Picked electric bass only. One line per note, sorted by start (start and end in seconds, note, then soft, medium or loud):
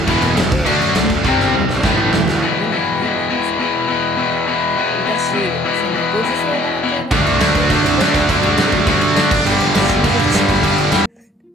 0.07 0.18 E1 loud
0.21 0.32 E1 medium
0.36 0.47 E1 loud
0.52 0.62 D2 medium
0.66 0.77 D2 loud
0.81 0.92 F#2 medium
0.95 1.06 C2 loud
1.10 1.21 D2 medium
1.24 1.35 C2 loud
1.37 1.49 G1 loud
1.53 1.64 E2 loud
1.68 1.79 B1 medium
1.83 1.94 A1 loud
1.98 2.08 A1 medium
2.11 2.22 E1 loud
2.26 2.37 D2 loud
7.11 7.25 D2 loud
7.26 7.40 C2 medium
7.41 7.54 D2 loud
7.55 7.69 D2 medium
7.70 7.83 D3 loud
7.84 7.98 C2 loud
7.98 8.12 D3 loud
8.14 8.28 D2 loud
8.29 8.42 D2 loud
8.43 8.57 D2 loud
8.58 8.72 C3 loud
8.72 8.86 D2 medium
8.86 9.00 D2 loud
9.02 9.15 D2 loud
9.15 9.30 D3 loud
9.31 9.44 G1 medium
9.45 9.59 G1 loud
9.60 9.74 E1 loud
9.75 9.88 G1 loud
9.89 10.03 G1 medium
10.04 10.18 G2 loud
10.19 10.33 E1 medium
10.34 10.48 G2 loud
10.48 10.62 G1 loud
10.63 10.77 G1 loud
10.78 10.91 G1 loud
10.92 11.06 E2 loud